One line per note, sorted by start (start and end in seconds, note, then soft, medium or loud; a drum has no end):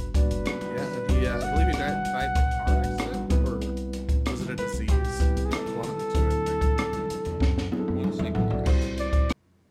0.00 0.11 G1 medium
0.00 0.14 G3 medium
0.00 0.21 B3 medium
0.00 0.15 D4 medium
0.00 0.16 F#4 medium
0.00 0.11 B4 medium
0.00 1.10 B4 medium
0.14 1.02 G3 medium
0.14 0.21 A#3 soft
0.14 1.02 D4 medium
0.14 1.02 F#4 medium
0.14 1.13 B4 medium
0.14 1.03 D5 medium
0.14 kick medium
0.14 closed hi-hat medium
0.14 muted conga soft
0.21 1.05 B3 medium
0.31 0.45 F#1 medium
0.31 closed hi-hat medium
0.46 cross-stick medium
0.46 closed hi-hat medium
0.46 muted conga soft
0.46 high conga medium
0.61 closed hi-hat soft
0.61 high conga medium
0.78 open hi-hat soft
0.78 muted conga soft
0.78 low conga medium
0.93 closed hi-hat soft
1.08 2.00 G1 medium
1.08 2.25 G3 medium
1.08 2.25 B3 medium
1.08 2.25 D4 medium
1.08 2.26 F#4 medium
1.08 2.26 B4 medium
1.08 1.44 D5 medium
1.08 kick medium
1.08 closed hi-hat medium
1.24 cross-stick soft
1.24 closed hi-hat soft
1.41 1.74 F#5 medium
1.41 closed hi-hat medium
1.41 muted conga soft
1.56 kick medium
1.56 closed hi-hat soft
1.56 high conga soft
1.72 3.27 F#5 medium
1.72 cross-stick medium
1.72 closed hi-hat medium
1.72 muted conga soft
1.87 closed hi-hat soft
1.87 high conga medium
1.87 low conga medium
2.05 muted fingered electric bass stroke soft
2.05 closed hi-hat medium
2.20 2.35 B1 medium
2.20 closed hi-hat soft
2.35 2.64 B1 medium
2.35 kick medium
2.35 closed hi-hat medium
2.35 muted conga soft
2.51 closed hi-hat soft
2.66 3.28 G3 medium
2.66 3.29 B3 medium
2.66 3.31 D4 medium
2.66 3.31 F#4 medium
2.66 3.31 B4 medium
2.66 kick medium
2.66 closed hi-hat medium
2.66 muted conga soft
2.84 3.25 A1 medium
2.84 closed hi-hat medium
2.98 cross-stick loud
2.98 closed hi-hat medium
2.98 high conga medium
3.14 closed hi-hat soft
3.14 high conga medium
3.29 4.42 C2 medium
3.29 4.46 G3 medium
3.29 4.46 B3 medium
3.29 4.47 C4 medium
3.29 4.47 E4 medium
3.29 4.47 B4 loud
3.29 kick medium
3.29 closed hi-hat medium
3.29 low conga medium
3.46 closed hi-hat soft
3.62 closed hi-hat medium
3.77 closed hi-hat soft
3.93 closed hi-hat medium
3.93 muted conga soft
4.09 kick medium
4.09 closed hi-hat soft
4.09 high conga soft
4.26 cross-stick medium
4.26 closed hi-hat medium
4.40 closed hi-hat soft
4.40 high conga medium
4.40 low conga medium
4.58 4.72 B4 medium
4.58 muted fingered electric bass stroke soft
4.58 closed hi-hat medium
4.72 4.87 C2 medium
4.72 closed hi-hat soft
4.88 5.16 B1 medium
4.88 5.47 G4 medium
4.88 kick medium
4.88 closed hi-hat medium
4.88 muted conga soft
5.05 closed hi-hat soft
5.19 6.06 G3 medium
5.19 6.07 B3 medium
5.19 6.07 C4 medium
5.19 6.07 E4 medium
5.19 6.08 B4 medium
5.19 kick medium
5.19 closed hi-hat medium
5.36 5.50 C2 medium
5.36 closed hi-hat medium
5.45 5.55 G#4 medium
5.51 5.84 A4 medium
5.51 cross-stick loud
5.51 closed hi-hat medium
5.51 muted conga soft
5.51 high conga medium
5.66 closed hi-hat soft
5.66 high conga medium
5.83 7.69 A4 medium
5.83 closed hi-hat medium
5.83 muted conga soft
5.83 low conga medium
5.99 closed hi-hat soft
6.14 7.05 D2 medium
6.14 7.30 F#3 medium
6.14 7.30 C4 medium
6.14 7.31 D4 medium
6.14 7.31 E4 medium
6.14 6.22 G4 medium
6.14 kick medium
6.14 closed hi-hat medium
6.14 muted conga soft
6.23 7.35 A4 medium
6.30 closed hi-hat soft
6.46 closed hi-hat medium
6.46 muted conga soft
6.61 kick medium
6.61 closed hi-hat soft
6.61 high conga soft
6.78 cross-stick medium
6.78 closed hi-hat medium
6.78 muted conga soft
6.93 closed hi-hat soft
6.93 high conga medium
6.93 low conga medium
7.10 muted fingered electric bass stroke soft
7.10 closed hi-hat medium
7.10 muted conga soft
7.25 7.39 E2 medium
7.25 closed hi-hat soft
7.25 low conga medium
7.40 7.69 F#2 medium
7.40 kick medium
7.40 snare medium
7.58 snare soft
7.71 8.58 F#3 medium
7.71 8.59 C4 medium
7.71 8.59 D4 medium
7.71 8.59 E4 medium
7.71 7.79 G#4 medium
7.71 high tom medium
7.71 muted conga soft
7.79 8.07 A4 medium
7.88 8.03 F#2 medium
7.88 high tom medium
8.04 mid tom medium
8.04 muted conga soft
8.04 high conga medium
8.18 8.34 E2 medium
8.18 8.34 E5 medium
8.18 mid tom medium
8.18 high conga medium
8.35 8.50 A#1 medium
8.35 8.50 A4 medium
8.35 8.50 F#5 medium
8.35 floor tom medium
8.35 low conga medium
8.50 8.65 B1 medium
8.50 8.80 F#4 soft
8.50 8.80 D5 medium
8.50 floor tom medium
8.65 9.08 C2 medium
8.65 9.33 G3 medium
8.65 9.33 C4 medium
8.65 9.33 E4 medium
8.65 9.33 C5 medium
8.65 kick medium
8.65 crash medium
8.65 muted conga soft
8.81 cross-stick soft
8.81 closed hi-hat soft
8.98 9.28 D5 medium
8.98 closed hi-hat medium
8.98 muted conga soft
9.13 kick medium
9.13 closed hi-hat soft
9.13 high conga soft
9.30 closed hi-hat medium